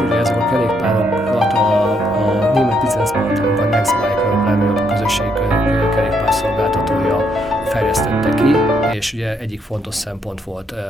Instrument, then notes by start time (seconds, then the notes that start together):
grand piano
Already playing: A#1 F2 D4 A#4 D5 F5 A#5
0.11 D5
0.25 F5
0.41 A#5
0.55 D5
0.69 A#4
0.84 G1
0.98 D#4
1.12 A#4
1.27 D#5
1.41 G5
1.56 A#5
1.71 D#5
1.85 A#4
1.99 G1
2.14 D#4
2.28 A#4
2.42 D#5
2.56 G5
2.71 A#5
2.86 D#5
3.00 A#4
3.15 G#1
3.29 D4
3.44 B4
3.58 D5
3.73 F5
3.88 B5
4.03 D5
4.17 B4
4.32 G#2
4.47 D4
4.61 B4
4.76 D5
4.91 F5
5.05 B5
5.20 D5
5.35 B4
5.51 A1
5.66 C#4
5.82 A4
5.97 C#5
6.12 E5
6.28 A5
6.44 C#5
6.59 A4
6.74 E2
6.90 C#4
7.05 A4
7.19 C#5
7.35 E5
7.51 A5
7.66 C#5
7.81 A4
7.96 D2
8.11 A2
8.25 D4
8.40 F4
8.54 A4
8.69 D5
8.83 F5